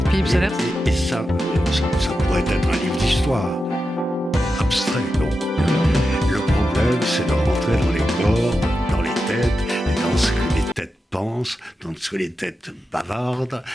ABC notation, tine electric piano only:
X:1
M:4/4
L:1/16
Q:"Swing 16ths" 1/4=112
K:Am
V:1 name="Tine electric piano"
z [F,CDA]3 z [F,CDG]3 z [E,F,CDA]3 z [F,CDA] [F,B,DG]2 | z [F,B,DG]3 z [F,B,DG]3 z [F,B,DG]3 z [F,B,DG]3 | [G,CDB]3 z [G,CDG]3 z [G,CD_B=B]3 z [G,CDB]3 z | [F,DEc]3 z [F,DEc]3 z [F,DEA]3 z [F,DEc]3 z |
[G,B,FA]3 z [G,B,FB]3 z [G,B,FB]3 z [G,B,FG]3 z |]